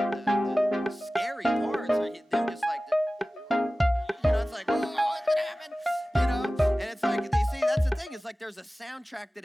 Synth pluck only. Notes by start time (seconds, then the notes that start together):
0.27 G#5
0.57 D#5
1.15 F5
1.45 F5
1.89 D#5
2.33 F5
2.63 G#5
2.92 D#5
3.51 F5
3.80 F5
4.24 D#5
4.68 F5
4.98 G#5
5.27 D#5
5.86 F5
6.15 F5
6.60 D#5
7.03 F5
7.33 G#5
7.62 D#5